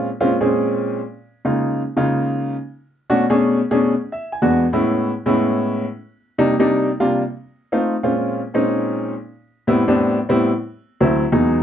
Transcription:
0.21 A#2 G#3 C4 C#4 F4
0.41 A#2 G#3 C4 C#4 G#4
1.45 C#3 G#3 A#3 D#4 F4
1.96 C#3 G#3 A#3 D#4 F4
3.10 B2 A3 C#4 D4 F#4
3.30 B2 A3 C#4 D4 G#4
3.71 B2 A3 C#4 D4 G#4
4.12 E5
4.32 G#5
4.42 E2 G#3 B3 D4 F#4
4.73 A2 G#3 B3 C#4 E4
5.26 A2 G#3 B3 C#4 E4
6.38 C3 G3 A#3 D4 D#4
6.59 C3 G3 A#3 D4 D#4
7.00 C3 G3 A#3 D4 F4
7.72 A3 C4 D#4 F4
8.03 A#2 G#3 C4 C#4 F4
8.54 A#2 G#3 C4 C#4 D#4
9.67 A2 G3 B3 C4 E4
9.88 A2 G3 B3 C4 D4
10.29 A2 G3 B3 C4 E4
11.00 D2 F#3 A3 C4 E4
11.32 E2 F#3 G#3 B3 D#4

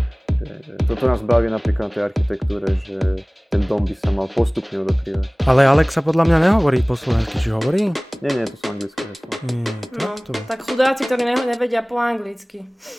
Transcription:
0.11 closed hi-hat
0.20 closed hi-hat
0.28 kick, closed hi-hat
0.45 closed hi-hat
0.54 closed hi-hat
0.63 closed hi-hat
0.79 kick, closed hi-hat
0.89 snare
0.97 snare, closed hi-hat
1.05 kick
1.14 closed hi-hat
1.31 kick, snare, closed hi-hat
1.48 open hi-hat
1.56 snare
1.65 kick, closed hi-hat
1.82 closed hi-hat
1.90 snare
1.99 closed hi-hat
2.16 kick, closed hi-hat
2.24 closed hi-hat
2.33 closed hi-hat
2.42 kick
2.50 closed hi-hat
2.67 kick, snare, closed hi-hat
2.85 closed hi-hat
2.92 closed hi-hat
3.01 kick, closed hi-hat
3.17 closed hi-hat
3.27 closed hi-hat
3.36 closed hi-hat
3.52 kick, closed hi-hat
3.60 snare
3.69 closed hi-hat
3.78 kick
3.86 closed hi-hat
4.03 kick, snare, closed hi-hat
4.20 open hi-hat
4.30 snare
4.38 kick, closed hi-hat
4.55 closed hi-hat
4.63 snare
4.71 closed hi-hat
4.89 kick, closed hi-hat
4.98 closed hi-hat
5.05 closed hi-hat
5.14 kick
5.23 closed hi-hat
5.40 kick, snare, closed hi-hat
5.48 snare, closed hi-hat
5.57 snare, closed hi-hat
5.65 snare, closed hi-hat
5.73 kick, snare, closed hi-hat
5.82 snare, closed hi-hat
5.91 closed hi-hat
5.99 closed hi-hat
6.08 closed hi-hat
6.25 kick, closed hi-hat
6.34 snare
6.42 snare, closed hi-hat
6.51 kick
6.59 snare, closed hi-hat
6.76 kick, closed hi-hat
6.94 open hi-hat
7.02 snare
7.10 kick, snare, closed hi-hat
7.19 snare, closed hi-hat
7.27 snare, closed hi-hat
7.35 kick, snare, closed hi-hat
7.61 kick, snare, closed hi-hat
7.78 closed hi-hat
7.87 kick
7.95 snare, closed hi-hat
8.12 kick, closed hi-hat
8.30 snare, closed hi-hat
8.47 kick, closed hi-hat
8.64 snare, closed hi-hat
8.81 closed hi-hat
8.98 kick, snare, closed hi-hat
9.15 closed hi-hat
9.23 kick
9.32 snare, closed hi-hat
9.49 kick, closed hi-hat
9.66 snare, closed hi-hat
9.83 kick, closed hi-hat
10.00 snare, closed hi-hat
10.17 closed hi-hat
10.34 kick, snare, closed hi-hat
10.51 closed hi-hat
10.60 kick
10.68 snare, closed hi-hat
10.85 kick, closed hi-hat
11.02 snare, closed hi-hat
11.19 kick, closed hi-hat
11.36 snare, closed hi-hat
11.53 closed hi-hat

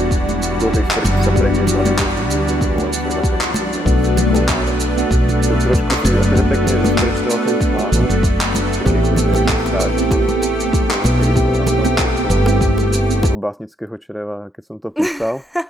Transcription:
Already playing: E1 E3 G3 B3 D4 F#4
0.11 kick, shaker
0.29 high conga, shaker
0.43 shaker
0.60 shaker
0.74 kick, shaker
0.91 clap, shaker
1.04 F#1, high conga, shaker
1.23 shaker
1.34 G3 B3 D4 F#4, kick, shaker
1.54 shaker
1.67 low conga, shaker
1.84 G3 B3 D4 F#4, high conga, shaker
1.99 kick, clap, shaker
2.17 shaker
2.30 D2, shaker
2.46 G3 B3 D4 F#4, shaker
2.61 kick, shaker
2.78 high conga, shaker
2.93 shaker
3.11 shaker
3.23 kick, shaker
3.41 clap, shaker
3.54 B1 A3 B3, high conga, shaker
3.73 shaker
3.85 B1 A3 B3 D4 F#4, kick, shaker
4.04 shaker
4.17 low conga, shaker
4.34 A3 B3 D4 F#4, high conga, shaker
4.48 kick, clap, shaker
4.67 shaker
4.80 shaker
4.97 A3 B3 D4 F#4, shaker
5.11 B1, kick, shaker
5.29 high conga, shaker
5.43 shaker
5.60 shaker
5.73 kick, shaker
5.91 clap, shaker
6.05 F#1, high conga, shaker
6.23 shaker
6.35 A3 B3 D4 F#4, kick, shaker
6.54 shaker
6.67 low conga, shaker
6.83 A3 B3 D4 F#4, high conga, shaker
6.98 kick, clap, shaker
7.16 shaker
7.30 shaker
7.45 A3 B3 D4 F#4, shaker
7.61 kick, shaker
7.79 high conga, shaker
7.92 A1, shaker
8.09 F#1, shaker
8.23 kick, shaker
8.41 clap, shaker
8.55 high conga, shaker
8.73 shaker
8.84 A1 B3 C4 E4 G4, kick, high bongo, shaker
9.03 A4, shaker
9.16 G4, low conga, shaker
9.33 B3 C4 E4 G4, high bongo, high conga, shaker
9.48 A4, kick, clap, shaker
9.66 high bongo, shaker
9.79 B4, shaker
9.96 B3 C4 E4 G4, shaker
10.11 G4, kick, high bongo, shaker
10.28 A4, high conga, shaker
10.42 G4, high bongo, shaker
10.60 shaker
10.73 A4, kick, shaker
10.90 clap, high bongo, shaker
11.04 B1 B4, high conga, shaker
11.22 high bongo, shaker
11.35 B3 C4 E4 G4, kick, shaker
11.54 A4, shaker
11.66 G4, high bongo, low conga, shaker
11.84 B3 C4 E4 G4, high conga, shaker
11.98 A4, kick, clap, high bongo, shaker
12.17 shaker
12.30 G1 B4, shaker
12.46 B3 C4 E4 G4, high bongo, shaker
12.61 G4, kick, shaker
12.78 A4, high bongo, high conga, shaker
12.92 G4, shaker
13.11 shaker
13.23 A4, kick, high bongo, shaker

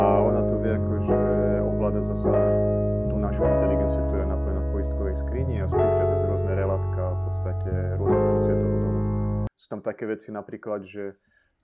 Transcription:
Already playing: G#1 G#2 F#4 G#4 D#5
0.00 C5
0.70 F#1
1.08 G#1 G#2 F#4 G#4 B4 D#5
2.24 G#1 G#2 F#4 G#4 C5 D5
2.33 D#5
3.05 C2
3.38 C#3 E4 B4
3.43 C#2 C#5 D#5
5.38 E1
5.72 F#4 G#4
5.76 F#1 A4 E5
7.71 F#1
8.06 G#2 F#4 G#4
8.10 G#1 A4 C5

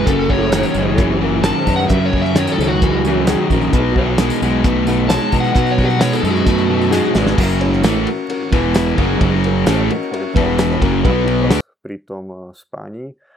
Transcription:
0.06 F#1 F#2 C#3 C#4 F#4 A4 A#4, kick, closed hi-hat
0.29 F#2 C#3 C#4 F#4 G#4 C#5, kick
0.52 F#2 D#3 C#4 F#4 A#4, snare, closed hi-hat, tambourine
0.63 tambourine
0.74 F#1 F#2 D#3 C#4 F#4, tambourine
0.79 G#4
0.98 F#2 E3 C#4 F#4 G#4, kick, closed hi-hat
1.21 F#2 E3 C#4 F#4 A#4
1.43 F#2 D#3 C#4 F#4 A#4 A5, snare, closed hi-hat, tambourine
1.66 F#2 D#3 C#4 F#4 C#5, kick, tambourine
1.76 F#5, tambourine
1.88 F#2 C#3 C#4 F#4 A#4 E5, kick, closed hi-hat
2.06 C#5
2.12 F#2 C#3 C#4 F#4 A#4, kick
2.16 C#3
2.22 E5, snare
2.35 F#2 D#3 C#4 F#4 A#4 C#5, snare, closed hi-hat, tambourine
2.47 tambourine
2.52 A4
2.58 C#2 F#2 D#3 C#4 F#4 C#5, tambourine
2.67 F#4
2.81 F#2 E3 C#4 F#4 A#4, kick, closed hi-hat
3.04 F#2 E3 C#4 F#4 A#4, tambourine
3.27 F#2 D#3 C#4 F#4 G#4, snare, closed hi-hat, tambourine
3.50 A#1 F#2 D#3 C#4 F#4 A#4, kick, tambourine
3.61 tambourine
3.71 B1 B2 F#3 D#4 F#4 B4, kick, closed hi-hat
3.94 B2 F#3 D#4 F#4 B4, kick
4.18 B2 G#3 D#4 F#4 A#4, snare, closed hi-hat, tambourine
4.30 tambourine
4.42 B1 B2 G#3 D#4 F#4 B4, tambourine
4.63 B2 A3 D#4 F#4 B4, kick, closed hi-hat
4.87 B2 A3 D#4 F#4 B4, tambourine
5.08 B2 G#3 D#4 F#4 C#5 A5, snare, closed hi-hat, tambourine
5.32 B2 G#3 D#4 F#4 B4, kick, tambourine
5.40 F#5, tambourine
5.55 B2 F#3 D#4 F#4 B4 F#5, kick, closed hi-hat, tambourine
5.66 tambourine
5.71 C#5
5.78 B2 F#3 D#4 F#4 A#4, kick, tambourine
5.85 F#5
5.90 tambourine
5.99 B2 G#3 D#4 F#4 B4 C#5, snare, closed hi-hat, tambourine
6.13 A4, tambourine
6.23 F#2 B2 G#3 D#4 F#4 G#4, tambourine
6.30 F#4
6.36 tambourine
6.46 B2 A3 D#4 F#4 B4, kick, closed hi-hat, tambourine
6.58 tambourine
6.69 B2 A3 D#4 F#4 B4
6.81 tambourine
6.90 B2 G#3 D#4 F#4 G#4, snare, tambourine
7.05 tambourine
7.15 G#1 B2 G#3 D#4 F#4 B4, snare, tambourine
7.27 snare, tambourine
7.37 F#1 F#2 A#3 C#4 F#4 A#4 C#5, kick, crash
7.41 C#3 F#3
7.60 C#4 F#4 C#5, ride
7.73 snare
7.83 A1 A2 E3 A3 C#4 F#4 A#4, snare, ride, tambourine
8.06 C#4 F#4 A#4, ride
8.29 C#4 F#4 A#4, ride
8.52 E1 E2 B2 E3 B3 E4 B4, kick, ride
8.74 snare, ride, tambourine
8.87 snare
8.98 F#1 F#2 C#3 F#3 A#3 C#4 F#4 A#4 C#5, kick, ride
9.21 F#1 F#2 C#3 F#3, kick, ride
9.44 C#4 F#4 A#4, ride
9.66 A1 A2 E3 A3 C#4 F#4 G#4, snare, ride, tambourine
9.90 C#4 F#4 A#4 D#5, ride
10.11 C#4 F#4 A#4 E5, ride
10.34 E1 E2 B2 B3 E4 B4, kick, ride
10.38 E3
10.45 F#5
10.57 G#5, snare, ride, tambourine
10.71 snare
10.81 F#1 F#2 C#3 F#3 C#4 F#4 A#4 A#5, kick, ride
11.04 B1 B2 F#3 B3 F#4 B4, kick, ride
11.27 B3 F#4 B4, ride
11.50 D2 D3 A3 B3 D4 F#4 G#4, snare, ride, tambourine

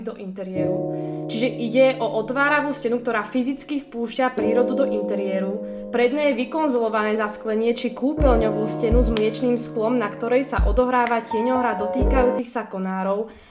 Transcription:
0.56 D#3 D#4 F4
0.61 F#4 C#5
4.37 G#3 D#4 F#4
4.42 A#4 C5
8.17 D#3 D#4 F4, kick
8.23 F#4 C#5
8.92 kick
9.17 finger snap
10.58 kick
11.07 finger snap
11.31 A#5
11.55 F#5
11.79 C#5
11.99 G#3 D#4 F#4, kick
12.04 A#4 B4
12.13 C5

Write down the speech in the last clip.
do interiéru. Čiže ide o otváravú stenu, ktorá fyzicky vpúšťa prírodu do interiéru. Predné je vykonzolované zasklenie či kúpeľňovú stenu s mliečným sklom, na ktorej sa odohráva tieňohra dotýkajúcich sa konárov